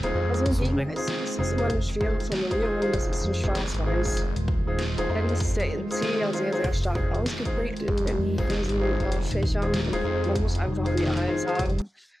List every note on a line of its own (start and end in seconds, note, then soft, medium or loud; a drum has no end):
0.00 0.13 D#1 loud
0.00 11.82 D#3 medium
0.00 11.82 G#3 medium
0.00 2.93 C4 medium
0.00 0.13 C4 loud
0.00 0.13 D#4 medium
0.00 0.13 F4 medium
0.00 0.13 G#4 loud
0.00 closed hi-hat medium
0.15 0.75 F2 loud
0.15 0.41 C4 loud
0.15 0.41 D#4 medium
0.15 0.41 F4 medium
0.15 0.41 G#4 loud
0.34 closed hi-hat soft
0.46 kick loud
0.46 closed hi-hat medium
0.65 closed hi-hat medium
0.96 1.36 C4 medium
0.96 1.36 D#4 medium
0.96 1.36 F4 medium
0.96 1.36 G#4 medium
0.96 cross-stick soft
0.96 closed hi-hat soft
1.08 snare loud
1.08 closed hi-hat medium
1.27 closed hi-hat medium
1.39 1.86 F1 loud
1.39 1.55 C4 medium
1.39 1.55 D#4 medium
1.39 1.55 F4 medium
1.39 1.55 G#4 medium
1.58 1.70 C4 loud
1.58 1.70 D#4 medium
1.58 1.70 F4 medium
1.58 1.70 G#4 loud
1.58 closed hi-hat soft
1.70 kick loud
1.70 closed hi-hat medium
1.89 closed hi-hat medium
2.00 2.20 C4 medium
2.00 2.20 D#4 medium
2.00 2.20 F4 medium
2.00 2.20 G#4 medium
2.00 kick loud
2.00 cross-stick soft
2.20 closed hi-hat soft
2.32 snare loud
2.32 closed hi-hat medium
2.51 2.61 C4 loud
2.51 2.61 D#4 medium
2.51 2.61 F4 medium
2.51 2.61 G#4 loud
2.51 kick medium
2.51 closed hi-hat soft
2.63 2.79 C4 loud
2.63 2.79 D#4 medium
2.63 2.79 F4 medium
2.63 2.79 G#4 loud
2.63 cross-stick soft
2.82 3.39 C4 medium
2.82 3.39 D#4 medium
2.82 3.39 F4 medium
2.82 3.39 G#4 loud
2.82 closed hi-hat soft
2.93 3.22 F1 loud
2.93 7.88 F4 medium
2.93 kick loud
2.93 closed hi-hat medium
3.13 closed hi-hat medium
3.24 3.41 F2 loud
3.34 closed hi-hat soft
3.44 3.72 F1 loud
3.44 3.55 C4 medium
3.44 3.55 D#4 medium
3.44 3.55 F4 medium
3.44 3.55 G#4 loud
3.44 kick loud
3.55 snare loud
3.55 closed hi-hat medium
3.74 4.02 G#1 medium
3.74 closed hi-hat soft
3.86 4.03 C4 medium
3.86 4.03 D#4 medium
3.86 4.02 F4 medium
3.86 4.03 G#4 medium
4.05 4.33 F1 loud
4.05 4.17 C4 medium
4.05 4.17 D#4 medium
4.05 4.17 F4 medium
4.05 4.17 G#4 loud
4.05 kick medium
4.05 closed hi-hat soft
4.17 closed hi-hat medium
4.36 4.95 D#1 medium
4.36 closed hi-hat medium
4.48 kick loud
4.48 cross-stick soft
4.67 4.79 C4 medium
4.67 4.79 D#4 medium
4.67 4.79 F4 medium
4.67 4.79 G#4 medium
4.79 snare loud
4.79 closed hi-hat medium
4.98 5.08 D#1 loud
4.98 5.08 C4 loud
4.98 5.08 D#4 medium
4.98 5.08 F4 medium
4.98 5.08 G#4 loud
4.98 closed hi-hat medium
5.10 5.70 F2 loud
5.10 5.36 C4 loud
5.10 5.36 D#4 medium
5.10 5.36 F4 medium
5.10 5.36 G#4 loud
5.29 closed hi-hat soft
5.40 kick loud
5.40 closed hi-hat medium
5.60 closed hi-hat medium
5.91 6.31 C4 medium
5.91 6.31 D#4 medium
5.91 6.31 F4 medium
5.91 6.31 G#4 medium
5.91 cross-stick soft
5.91 closed hi-hat soft
6.02 snare loud
6.02 closed hi-hat medium
6.22 snare soft
6.33 6.50 C4 medium
6.33 6.50 D#4 medium
6.33 6.50 F4 medium
6.33 6.50 G#4 medium
6.33 closed hi-hat soft
6.52 6.64 C4 loud
6.52 6.64 D#4 medium
6.52 6.64 F4 medium
6.52 6.64 G#4 loud
6.52 closed hi-hat soft
6.64 7.24 F1 loud
6.64 kick loud
6.64 closed hi-hat medium
6.84 closed hi-hat soft
6.95 7.15 C4 medium
6.95 7.15 D#4 medium
6.95 7.15 F4 medium
6.95 7.15 G#4 loud
6.95 kick loud
6.95 cross-stick soft
7.14 closed hi-hat soft
7.26 snare loud
7.26 closed hi-hat medium
7.45 7.57 C4 medium
7.45 7.57 D#4 medium
7.45 7.57 F4 medium
7.45 7.57 G#4 loud
7.45 kick medium
7.45 closed hi-hat soft
7.57 cross-stick soft
7.77 closed hi-hat soft
7.88 8.17 F1 loud
7.88 11.82 D#4 loud
7.88 kick loud
7.98 closed hi-hat medium
8.07 closed hi-hat medium
8.19 8.35 F2 loud
8.38 8.66 F1 loud
8.38 8.50 C4 medium
8.38 8.50 D#4 medium
8.38 8.50 F4 medium
8.38 8.50 G#4 loud
8.38 kick loud
8.38 closed hi-hat soft
8.50 snare loud
8.50 closed hi-hat medium
8.69 8.97 G#1 medium
8.69 closed hi-hat medium
8.81 8.97 C4 medium
8.81 8.97 D#4 medium
8.81 8.97 F4 medium
8.81 8.97 G#4 medium
9.00 9.28 F1 medium
9.00 9.12 C4 medium
9.00 9.12 D#4 medium
9.00 9.12 F4 medium
9.00 9.12 G#4 loud
9.00 kick medium
9.00 closed hi-hat soft
9.12 closed hi-hat medium
9.31 9.90 D#1 loud
9.31 closed hi-hat medium
9.43 kick loud
9.62 9.74 C4 medium
9.62 9.74 D#4 medium
9.62 9.74 F4 medium
9.62 9.74 G#4 medium
9.62 closed hi-hat soft
9.74 snare loud
9.74 closed hi-hat medium
9.93 10.03 D#1 loud
9.93 10.03 C4 loud
9.93 10.03 D#4 medium
9.93 10.03 F4 medium
9.93 10.03 G#4 loud
9.93 closed hi-hat medium
10.04 10.65 F2 loud
10.04 10.31 C4 loud
10.04 10.31 D#4 medium
10.04 10.31 F4 medium
10.04 10.31 G#4 loud
10.24 closed hi-hat soft
10.35 kick loud
10.35 closed hi-hat medium
10.55 closed hi-hat medium
10.66 11.26 F1 medium
10.85 11.25 C4 medium
10.85 11.25 D#4 medium
10.85 11.25 F4 medium
10.85 11.25 G#4 medium
10.85 cross-stick soft
10.85 closed hi-hat soft
10.97 snare medium
10.97 closed hi-hat medium
11.01 snare medium
11.04 snare medium
11.07 snare medium
11.14 snare loud
11.17 snare soft
11.17 closed hi-hat medium
11.28 11.45 C4 medium
11.28 11.45 D#4 medium
11.28 11.45 F4 medium
11.28 11.45 G#4 medium
11.47 11.59 C4 medium
11.47 11.59 D#4 medium
11.47 11.59 F4 medium
11.47 11.59 G#4 loud
11.47 closed hi-hat soft
11.55 11.75 F1 medium
11.55 kick loud
11.55 closed hi-hat soft
11.59 closed hi-hat medium
11.66 closed hi-hat soft
11.70 closed hi-hat soft
11.79 11.82 D#1 loud
11.79 closed hi-hat medium